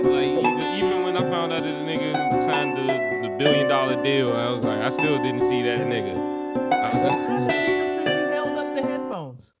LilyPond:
<<
  \new Staff \with { instrumentName = "Resonator guitar played with a steel bar" } { \time 12/8 \key d \mixolydian \tempo 4. = 52 r8 a''2~ a''16 fis''8 a''8 e''8. d''4 r8 | r8 a''2~ a''16 fis''8 a''8 e''8. d''4 r8 | }
  \new Staff \with { instrumentName = "Steel-string acoustic guitar" } { \time 12/8 \key d \mixolydian << { <c' d' fis'>8 b16 d'16 fis'8 c'8 d'8 c'8 <c' d' fis'>8 d'8 fis'8 c'8 d'8 c'8 | <c' d' fis'>8 d'8 fis'8 c'8 d'8 c'8 <c' d' fis'>8 b16 d'16 fis'8 c'8 d'8 c'8 | } \\ { d,4 r8 d4 r8 d,4 r8 d4 r8 | d,4 r8 d4 r8 d,4 r8 d4 r8 | } >> }
>>